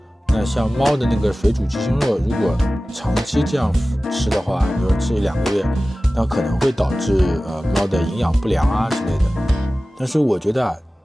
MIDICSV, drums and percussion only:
0, 0, Header, 1, 2, 480
1, 0, Start_track
1, 0, Tempo, 575264
1, 242, Time_signature, 4, 2, 24, 8
1, 8587, End_track
2, 0, Start_track
2, 0, Title_t, "Drums"
2, 240, Note_on_c, 9, 36, 117
2, 240, Note_on_c, 9, 42, 104
2, 246, Note_on_c, 9, 62, 34
2, 246, Note_on_c, 9, 64, 75
2, 323, Note_off_c, 9, 42, 0
2, 324, Note_off_c, 9, 36, 0
2, 329, Note_off_c, 9, 62, 0
2, 329, Note_off_c, 9, 64, 0
2, 480, Note_on_c, 9, 46, 76
2, 482, Note_on_c, 9, 63, 81
2, 563, Note_off_c, 9, 46, 0
2, 565, Note_off_c, 9, 63, 0
2, 717, Note_on_c, 9, 39, 93
2, 721, Note_off_c, 9, 39, 0
2, 721, Note_on_c, 9, 38, 123
2, 721, Note_on_c, 9, 39, 105
2, 722, Note_on_c, 9, 42, 106
2, 728, Note_on_c, 9, 62, 43
2, 804, Note_off_c, 9, 38, 0
2, 804, Note_off_c, 9, 39, 0
2, 806, Note_off_c, 9, 42, 0
2, 812, Note_off_c, 9, 62, 0
2, 863, Note_on_c, 9, 63, 78
2, 946, Note_off_c, 9, 63, 0
2, 961, Note_on_c, 9, 46, 73
2, 966, Note_on_c, 9, 64, 87
2, 1045, Note_off_c, 9, 46, 0
2, 1049, Note_off_c, 9, 64, 0
2, 1098, Note_on_c, 9, 42, 50
2, 1181, Note_off_c, 9, 42, 0
2, 1201, Note_on_c, 9, 36, 91
2, 1203, Note_on_c, 9, 42, 94
2, 1206, Note_on_c, 9, 62, 33
2, 1206, Note_on_c, 9, 63, 82
2, 1285, Note_off_c, 9, 36, 0
2, 1287, Note_off_c, 9, 42, 0
2, 1290, Note_off_c, 9, 62, 0
2, 1290, Note_off_c, 9, 63, 0
2, 1345, Note_on_c, 9, 62, 35
2, 1429, Note_off_c, 9, 62, 0
2, 1447, Note_on_c, 9, 42, 68
2, 1530, Note_off_c, 9, 42, 0
2, 1583, Note_on_c, 9, 63, 69
2, 1667, Note_off_c, 9, 63, 0
2, 1681, Note_on_c, 9, 39, 112
2, 1687, Note_off_c, 9, 39, 0
2, 1687, Note_on_c, 9, 38, 113
2, 1687, Note_on_c, 9, 39, 93
2, 1689, Note_on_c, 9, 42, 98
2, 1696, Note_on_c, 9, 62, 32
2, 1771, Note_off_c, 9, 38, 0
2, 1771, Note_off_c, 9, 39, 0
2, 1773, Note_off_c, 9, 42, 0
2, 1779, Note_off_c, 9, 62, 0
2, 1828, Note_on_c, 9, 62, 42
2, 1912, Note_off_c, 9, 62, 0
2, 1917, Note_on_c, 9, 46, 80
2, 1930, Note_on_c, 9, 64, 77
2, 2000, Note_off_c, 9, 46, 0
2, 2014, Note_off_c, 9, 64, 0
2, 2165, Note_on_c, 9, 36, 112
2, 2165, Note_on_c, 9, 42, 86
2, 2175, Note_on_c, 9, 64, 75
2, 2249, Note_off_c, 9, 36, 0
2, 2249, Note_off_c, 9, 42, 0
2, 2258, Note_off_c, 9, 64, 0
2, 2307, Note_on_c, 9, 62, 39
2, 2390, Note_off_c, 9, 62, 0
2, 2406, Note_on_c, 9, 63, 68
2, 2409, Note_on_c, 9, 46, 80
2, 2489, Note_off_c, 9, 63, 0
2, 2493, Note_off_c, 9, 46, 0
2, 2644, Note_on_c, 9, 39, 87
2, 2646, Note_off_c, 9, 39, 0
2, 2646, Note_on_c, 9, 38, 121
2, 2646, Note_on_c, 9, 39, 100
2, 2648, Note_on_c, 9, 42, 96
2, 2648, Note_on_c, 9, 62, 41
2, 2730, Note_off_c, 9, 38, 0
2, 2730, Note_off_c, 9, 39, 0
2, 2731, Note_off_c, 9, 42, 0
2, 2732, Note_off_c, 9, 62, 0
2, 2784, Note_on_c, 9, 63, 78
2, 2868, Note_off_c, 9, 63, 0
2, 2886, Note_on_c, 9, 64, 84
2, 2887, Note_on_c, 9, 46, 78
2, 2970, Note_off_c, 9, 46, 0
2, 2970, Note_off_c, 9, 64, 0
2, 3020, Note_on_c, 9, 42, 49
2, 3103, Note_off_c, 9, 42, 0
2, 3122, Note_on_c, 9, 36, 92
2, 3123, Note_on_c, 9, 42, 99
2, 3132, Note_on_c, 9, 62, 34
2, 3132, Note_on_c, 9, 63, 80
2, 3206, Note_off_c, 9, 36, 0
2, 3207, Note_off_c, 9, 42, 0
2, 3215, Note_off_c, 9, 62, 0
2, 3215, Note_off_c, 9, 63, 0
2, 3263, Note_on_c, 9, 62, 39
2, 3347, Note_off_c, 9, 62, 0
2, 3364, Note_on_c, 9, 42, 62
2, 3447, Note_off_c, 9, 42, 0
2, 3502, Note_on_c, 9, 63, 65
2, 3586, Note_off_c, 9, 63, 0
2, 3603, Note_on_c, 9, 38, 117
2, 3603, Note_on_c, 9, 39, 93
2, 3605, Note_on_c, 9, 42, 96
2, 3610, Note_off_c, 9, 39, 0
2, 3610, Note_on_c, 9, 39, 123
2, 3616, Note_on_c, 9, 62, 31
2, 3687, Note_off_c, 9, 38, 0
2, 3688, Note_off_c, 9, 42, 0
2, 3693, Note_off_c, 9, 39, 0
2, 3699, Note_off_c, 9, 62, 0
2, 3745, Note_on_c, 9, 62, 42
2, 3828, Note_off_c, 9, 62, 0
2, 3835, Note_on_c, 9, 46, 88
2, 3842, Note_on_c, 9, 36, 94
2, 3851, Note_on_c, 9, 64, 84
2, 3919, Note_off_c, 9, 46, 0
2, 3926, Note_off_c, 9, 36, 0
2, 3935, Note_off_c, 9, 64, 0
2, 4081, Note_on_c, 9, 42, 92
2, 4083, Note_on_c, 9, 36, 108
2, 4091, Note_on_c, 9, 62, 34
2, 4091, Note_on_c, 9, 64, 78
2, 4165, Note_off_c, 9, 42, 0
2, 4166, Note_off_c, 9, 36, 0
2, 4175, Note_off_c, 9, 62, 0
2, 4175, Note_off_c, 9, 64, 0
2, 4324, Note_on_c, 9, 46, 74
2, 4324, Note_on_c, 9, 63, 75
2, 4407, Note_off_c, 9, 46, 0
2, 4408, Note_off_c, 9, 63, 0
2, 4560, Note_on_c, 9, 38, 127
2, 4560, Note_on_c, 9, 39, 105
2, 4561, Note_on_c, 9, 42, 101
2, 4563, Note_off_c, 9, 39, 0
2, 4563, Note_on_c, 9, 39, 96
2, 4643, Note_off_c, 9, 38, 0
2, 4645, Note_off_c, 9, 42, 0
2, 4646, Note_off_c, 9, 39, 0
2, 4702, Note_on_c, 9, 63, 71
2, 4785, Note_off_c, 9, 63, 0
2, 4799, Note_on_c, 9, 46, 80
2, 4806, Note_on_c, 9, 64, 92
2, 4883, Note_off_c, 9, 46, 0
2, 4890, Note_off_c, 9, 64, 0
2, 4935, Note_on_c, 9, 42, 52
2, 5019, Note_off_c, 9, 42, 0
2, 5038, Note_on_c, 9, 42, 93
2, 5040, Note_on_c, 9, 36, 96
2, 5045, Note_on_c, 9, 62, 34
2, 5045, Note_on_c, 9, 63, 80
2, 5122, Note_off_c, 9, 42, 0
2, 5124, Note_off_c, 9, 36, 0
2, 5129, Note_off_c, 9, 62, 0
2, 5129, Note_off_c, 9, 63, 0
2, 5181, Note_on_c, 9, 62, 37
2, 5265, Note_off_c, 9, 62, 0
2, 5284, Note_on_c, 9, 42, 61
2, 5367, Note_off_c, 9, 42, 0
2, 5418, Note_on_c, 9, 63, 65
2, 5501, Note_off_c, 9, 63, 0
2, 5521, Note_on_c, 9, 39, 113
2, 5522, Note_off_c, 9, 39, 0
2, 5522, Note_on_c, 9, 38, 107
2, 5522, Note_on_c, 9, 39, 83
2, 5524, Note_on_c, 9, 42, 94
2, 5530, Note_on_c, 9, 62, 35
2, 5606, Note_off_c, 9, 38, 0
2, 5606, Note_off_c, 9, 39, 0
2, 5607, Note_off_c, 9, 42, 0
2, 5614, Note_off_c, 9, 62, 0
2, 5651, Note_on_c, 9, 42, 61
2, 5735, Note_off_c, 9, 42, 0
2, 5754, Note_on_c, 9, 46, 82
2, 5766, Note_on_c, 9, 64, 85
2, 5837, Note_off_c, 9, 46, 0
2, 5850, Note_off_c, 9, 64, 0
2, 5999, Note_on_c, 9, 42, 95
2, 6001, Note_on_c, 9, 36, 120
2, 6008, Note_on_c, 9, 64, 76
2, 6082, Note_off_c, 9, 42, 0
2, 6084, Note_off_c, 9, 36, 0
2, 6091, Note_off_c, 9, 64, 0
2, 6143, Note_on_c, 9, 62, 39
2, 6226, Note_off_c, 9, 62, 0
2, 6241, Note_on_c, 9, 63, 78
2, 6243, Note_on_c, 9, 46, 75
2, 6325, Note_off_c, 9, 63, 0
2, 6327, Note_off_c, 9, 46, 0
2, 6474, Note_on_c, 9, 39, 88
2, 6480, Note_off_c, 9, 39, 0
2, 6480, Note_on_c, 9, 38, 122
2, 6480, Note_on_c, 9, 39, 113
2, 6481, Note_on_c, 9, 42, 109
2, 6484, Note_on_c, 9, 62, 40
2, 6563, Note_off_c, 9, 38, 0
2, 6563, Note_off_c, 9, 39, 0
2, 6565, Note_off_c, 9, 42, 0
2, 6568, Note_off_c, 9, 62, 0
2, 6621, Note_on_c, 9, 62, 35
2, 6621, Note_on_c, 9, 63, 78
2, 6705, Note_off_c, 9, 62, 0
2, 6705, Note_off_c, 9, 63, 0
2, 6718, Note_on_c, 9, 46, 73
2, 6723, Note_on_c, 9, 64, 82
2, 6802, Note_off_c, 9, 46, 0
2, 6807, Note_off_c, 9, 64, 0
2, 6957, Note_on_c, 9, 42, 87
2, 6958, Note_on_c, 9, 36, 102
2, 6962, Note_on_c, 9, 62, 38
2, 6962, Note_on_c, 9, 63, 75
2, 7041, Note_off_c, 9, 36, 0
2, 7041, Note_off_c, 9, 42, 0
2, 7045, Note_off_c, 9, 62, 0
2, 7045, Note_off_c, 9, 63, 0
2, 7096, Note_on_c, 9, 62, 33
2, 7179, Note_off_c, 9, 62, 0
2, 7196, Note_on_c, 9, 39, 74
2, 7199, Note_on_c, 9, 46, 62
2, 7202, Note_on_c, 9, 36, 104
2, 7205, Note_on_c, 9, 63, 59
2, 7279, Note_off_c, 9, 39, 0
2, 7283, Note_off_c, 9, 46, 0
2, 7285, Note_off_c, 9, 36, 0
2, 7288, Note_off_c, 9, 63, 0
2, 7339, Note_on_c, 9, 63, 66
2, 7422, Note_off_c, 9, 63, 0
2, 7437, Note_on_c, 9, 39, 119
2, 7441, Note_off_c, 9, 39, 0
2, 7441, Note_on_c, 9, 38, 114
2, 7441, Note_on_c, 9, 39, 84
2, 7443, Note_on_c, 9, 42, 91
2, 7451, Note_on_c, 9, 62, 30
2, 7525, Note_off_c, 9, 38, 0
2, 7525, Note_off_c, 9, 39, 0
2, 7527, Note_off_c, 9, 42, 0
2, 7534, Note_off_c, 9, 62, 0
2, 7570, Note_on_c, 9, 42, 62
2, 7581, Note_on_c, 9, 62, 37
2, 7653, Note_off_c, 9, 42, 0
2, 7665, Note_off_c, 9, 62, 0
2, 7670, Note_on_c, 9, 46, 82
2, 7678, Note_on_c, 9, 36, 92
2, 7683, Note_on_c, 9, 64, 80
2, 7753, Note_off_c, 9, 46, 0
2, 7761, Note_off_c, 9, 36, 0
2, 7766, Note_off_c, 9, 64, 0
2, 7918, Note_on_c, 9, 39, 80
2, 7919, Note_on_c, 9, 36, 110
2, 7919, Note_on_c, 9, 49, 92
2, 7923, Note_on_c, 9, 63, 76
2, 8002, Note_off_c, 9, 36, 0
2, 8002, Note_off_c, 9, 39, 0
2, 8003, Note_off_c, 9, 49, 0
2, 8007, Note_off_c, 9, 63, 0
2, 8587, End_track
0, 0, End_of_file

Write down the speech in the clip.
那像猫的那个水煮鸡胸肉，如果长期这样吃的话，比如吃一两个月，那可能会导致呃猫的营养不良啊之类的。但是我觉得啊，